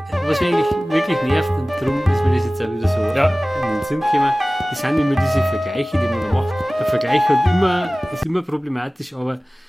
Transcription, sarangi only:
0.12 D5
0.17 C5
0.23 D5
0.33 C5
0.52 G#4
0.91 D5
1.11 C5
1.30 G#4
1.69 D5
1.83 C5 D5
2.08 G#4
2.85 D#5
3.24 D5
3.44 C5
4.02 G#5
4.40 F#5
4.79 D5
5.17 D#5
5.93 D5
6.13 C5
6.32 G#4
6.50 C5
6.70 D#5
7.09 G#5
7.46 F#5
7.84 D5

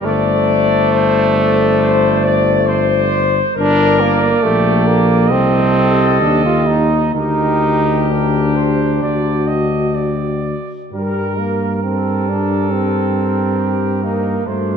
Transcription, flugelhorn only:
0.03 D5
3.56 D5
5.28 D#5
7.15 A#4
8.10 A#4
8.56 C5
9.03 D5
9.47 D#5
9.95 D5
10.93 A#4
14.47 C5

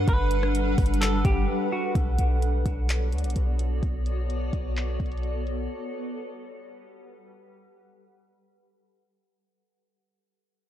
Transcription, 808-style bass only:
0.08 G1
0.78 G1
1.25 G1
1.95 B1
2.19 B1
2.66 B1
3.12 D2
3.24 B1
3.36 B1
3.83 B1
4.53 B1
5.00 B1

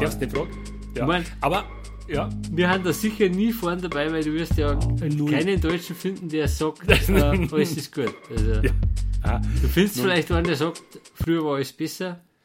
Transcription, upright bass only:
Already playing: G#1
2.13 G#1
4.51 F#1
4.81 A#1
6.88 F#1
7.18 A#1
8.37 F#1
9.26 G#1
9.56 C2

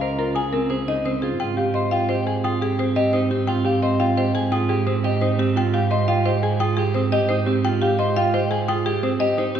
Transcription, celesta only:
0.01 D#5
0.18 A#5
0.35 D#6
0.70 D#6
1.05 D#6
1.57 F5
1.75 C6
1.92 G5
2.09 D#5
2.27 G#5
2.44 D#6
2.79 D#6
2.96 D#5
3.13 D#6
3.65 F5
3.83 C6
4.00 G5
4.17 D#5
4.35 G#5
4.52 D#6
4.87 D#6
5.04 D#5
5.22 D#6
5.74 F5
5.91 C6
6.09 G5
6.26 D#5
6.43 G#5
6.60 D#6
6.95 D#6
7.30 D#6
7.82 F5
7.99 C6
8.17 G5
8.33 D#5
8.51 G#5
8.68 D#6
9.03 D#6
9.38 D#6

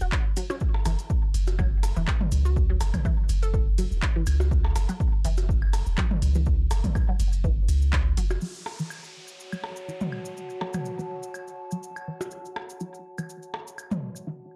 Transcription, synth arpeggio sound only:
0.01 F#4
0.37 F#3
0.50 C#4
0.86 E3
1.59 F#3
1.96 E3
2.69 F#3
3.05 E3
3.78 F#3
4.16 E3
4.89 F#3
5.25 E3
5.98 F#3
6.35 E3
7.09 F#3
7.44 E3
8.17 F#3
8.42 F#3
8.79 E3
9.52 F#3
9.88 E3
10.61 F#3
10.99 E3
11.72 F#3
12.08 E3
12.81 F#3
13.18 E3
13.91 F#3
14.27 E3

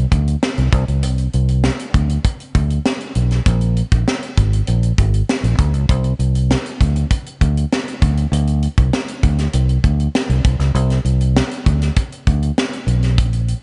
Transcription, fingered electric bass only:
0.12 D2
0.58 C2
0.73 C2
0.88 C#2
1.04 C2
1.34 C2
1.94 D2
2.55 D2
3.16 B1
3.46 A#1
3.92 A#1
4.37 G#1
4.68 A#1
4.98 G#1
5.43 A#1
5.59 D2
5.73 C#2
5.89 C2
6.19 C2
6.81 D2
7.41 D2
8.02 D2
8.32 D2
8.78 C2
9.23 D2
9.54 C2
9.84 D2
10.29 C2
10.45 C2
10.59 C#2
10.74 C2
11.05 C2
11.66 D2
12.27 D2
12.87 B1
13.18 A#1

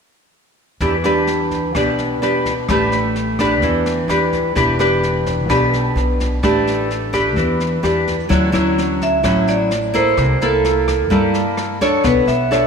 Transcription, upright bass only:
0.81 E2
1.75 B1
2.21 E2
2.69 A1
3.62 E2
4.08 E2
4.56 E1
5.50 B1
5.95 B1
6.43 A1
7.37 E2
7.83 E2
8.30 D2
8.54 D2
9.24 A1
10.18 C2
11.11 G2
12.04 B1
12.26 B1

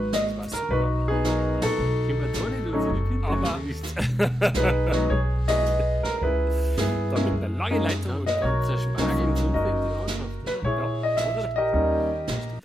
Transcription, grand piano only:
Already playing: F#4
0.14 D#5
0.53 A#4
0.71 D#4 F#4 B4
1.08 B3 D#4 G#4
1.24 F#3 B3 D#4 A#4
1.63 D#4 F#4 A4
2.73 F#3 A3 C#4 D#4
3.28 F#3 A3 C#4 F#4
4.57 D#4 G#4 B4
4.93 F#3 G#3 B3 D#4
5.10 G#4 C#5
5.48 F#3 G#3 B3 E4 G#4 B4 D#5
6.03 A#4
6.17 A#4
6.22 E4 G#4 B4
6.78 B3 E4 G#4
7.15 G#3 A#3 C#4 E4
7.70 G#3 A#3 C#4 D#4
8.26 D#5
8.42 F#4 A#4 C#5
8.98 F#3 A#3 C#4 D#4
9.54 F#4 A#4 D#5
10.47 B4
10.65 E4 G#4 C#5
11.03 D#5
11.17 E5
11.56 G4 A#4 D#5
11.73 G3 A#3 C#4 D#4

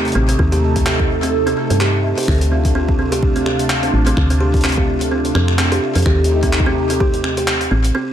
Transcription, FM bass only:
Already playing: D#2
0.15 A1
0.39 D#2
1.70 G2
2.28 D2
3.93 A1
4.17 D2
5.35 F2
5.95 F2
6.06 D#2
7.71 A1

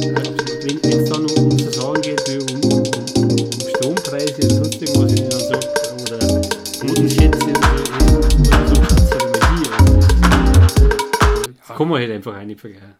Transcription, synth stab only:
Already playing: C3 A#3 D4 D#4 G4
0.83 C3 A#3 D4 D#4 G4
0.91 C3 A#3 D4 D#4 A#4
1.36 C3 A#3 D4 D#4 G4
1.50 C3 A#3 D4 D#4 G4
2.63 A#2 G#3 C4 D4 F4 G4
2.71 A#2 G#3 C4 D4 F4 G#4
3.15 A#2 G#3 C4 D4 F4 G4
3.29 A#2 G#3 C4 D4 F4 G4
4.41 G#2 A#3 C4 D#4 F4
4.50 G#2 A#3 C4 D#4 G#4
4.94 G#2 A#3 C4 D#4 F4
5.09 G#2 A#3 C4 D#4 F4
6.21 F2 G#3 C4 D#4 G4
6.29 F2 G#3 C4 D#4 G#4
6.96 C3 A#3 D4 D#4 G4
7.18 A#3 D4 D#4 G4
8.00 A#3 D4 D#4 G4
8.08 A#3 D4 D#4 A#4
8.53 A#3 D4 D#4 G4
8.67 A#3 D4 D#4 G4
9.79 G#3 C4 D4 G4
9.87 G#3 C4 D4 G#4
10.32 G#3 C4 D4 G4
10.46 G#3 C4 D4 G4

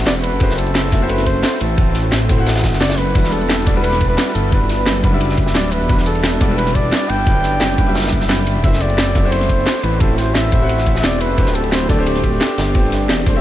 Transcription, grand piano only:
Already playing: A3 C4 E4 F#4 A4 C5 E5 F#5
0.39 A3 C4 E4 F#4 C5
0.92 A3 C4 E4 F#4 E5
1.00 A3 C4 E4 F#4 C5
1.76 A3 C4 E4 F#4 C5
2.29 A3 C4 E4 F#4 C5
2.37 A3 C4 E4 F#4 F#5
3.14 G3 D4 E4 F#4 B4
3.66 G3 D4 E4 F#4 D5
3.74 G3 D4 E4 F#4 B4
4.51 G3 D4 E4 F#4 B4
5.03 G3 D4 E4 F#4 B4
5.11 G3 D4 E4 F#4 E5
5.88 G3 D4 E4 F#4 B4
6.40 G3 D4 E4 F#4 D5
6.48 G3 D4 E4 F#4 B4
7.25 F#3 G3 D4 E4 B4
7.78 G3 D4 E4 F#4 B4
7.86 G3 D4 E4 F#4 E5
8.63 A3 C4 E4 F#4 C5
9.15 A3 C4 E4 F#4 E5
9.23 A3 C4 E4 F#4 C5
10.00 A3 C4 E4 F#4 C5
10.52 A3 C4 E4 F#4 C5
10.60 A3 C4 E4 F#4 F#5
11.37 A3 C4 D4 G4 C5
11.89 A3 C4 D4 G4 D5
11.97 A3 C4 D4 G4 C5
12.74 A3 C4 D4 G4 C5
13.26 A3 C4 D4 G4 C5
13.34 A3 C4 D4 G4 E5

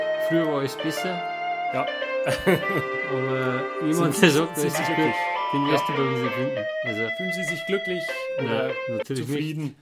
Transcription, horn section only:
Already playing: D#3 A3 D#4 F4 G4 A4
1.68 C4 D4 E4 A#4 C5
4.12 F4 G4 A4 D5 A5

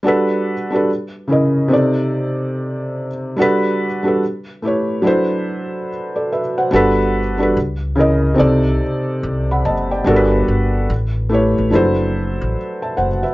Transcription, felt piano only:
0.03 G3 D4 F#4 A4
0.08 B4
0.70 G3 D4 F#4
0.74 A4 B4
1.28 C#3 C#4 E4 A#4
1.32 D#5
1.68 C3 C4 D#4 A4
1.73 D5
3.36 G3 D4 F#4 A4
3.42 B4
4.03 G3 D4 F#4 A4
4.08 B4
4.62 A3 E4 G4 B4
4.67 C#5
5.02 F#3 D4 E4 A4
5.06 B4 C5
6.16 A4 D5
6.32 B4 E5
6.58 C5 F#5
6.71 G3 D4 F#4 A4
6.76 B4
7.38 G3 D4 F#4 A4
7.43 B4
7.96 C#3 C#4 E4 A#4
8.00 D#5
8.34 C3 C4 D#4 A4
8.39 D5
9.51 F#5 B5
9.65 D#5 A5
9.91 D5 G5
10.04 G3 D4 F#4 A4
10.10 A#4
10.16 B4
11.29 A3 E4 G4 B4
11.34 C#5
11.70 F3 D4 E4 A4
11.74 F#3 B4 C5
12.82 E5 A5
12.97 C5 F#5
13.23 B4 E5

